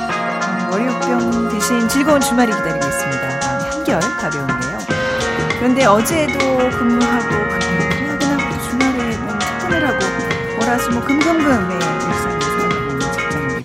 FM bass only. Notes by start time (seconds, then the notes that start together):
4.90 D#2
5.38 D#2
5.81 D#2
6.11 D#2
6.59 C#2
7.01 D#2
7.31 D#2
7.79 D#2
8.21 D#2
8.51 D#2
8.99 C#2
9.41 D#2
9.71 A#1
10.18 A#1
10.61 A#1
10.90 A#1
11.38 G#1
11.80 A#1
12.11 A#1
12.58 A#1
13.00 A#1
13.30 A#1